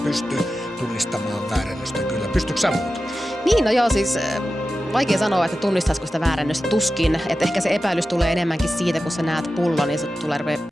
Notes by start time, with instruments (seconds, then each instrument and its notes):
Already playing: felt piano A#1 A#2 F3, string section A#3 C4 D4 F4 C5, grand piano D5
0.00 felt piano D4
0.37 felt piano A#3, grand piano C5, snare, closed hi-hat
0.77 closed hi-hat
1.17 closed hi-hat
1.55 felt piano C2 C3, string section D#4 G4, kick, closed hi-hat
1.95 felt piano G3, grand piano C5, closed hi-hat
2.33 felt piano D#4, kick, closed hi-hat
2.64 grand piano G5
2.71 felt piano A#3, grand piano F5, snare, closed hi-hat
3.13 closed hi-hat
3.51 grand piano D#5, kick, closed hi-hat
3.90 felt piano C2 C3, string section C3 D#4 G#4, grand piano C5, kick, closed hi-hat
4.30 felt piano G#3, closed hi-hat
4.69 felt piano D#4, closed hi-hat
5.08 felt piano C4, grand piano A#4, snare, closed hi-hat
5.48 closed hi-hat
5.86 kick, closed hi-hat
6.25 felt piano C2 C3, string section A#3 D#4 G4, kick, closed hi-hat
6.64 felt piano G3, grand piano C5, closed hi-hat
7.03 felt piano G4, kick, closed hi-hat
7.42 felt piano D#4, grand piano F5, snare, closed hi-hat
7.82 closed hi-hat
8.21 grand piano D#5, kick, closed hi-hat
8.59 felt piano A#1 A#2, string section D4 F4, grand piano D5, kick, closed hi-hat
8.99 felt piano F3, closed hi-hat
9.37 felt piano D4, closed hi-hat
9.77 felt piano A#3, grand piano C5, snare, closed hi-hat
10.16 closed hi-hat
10.55 closed hi-hat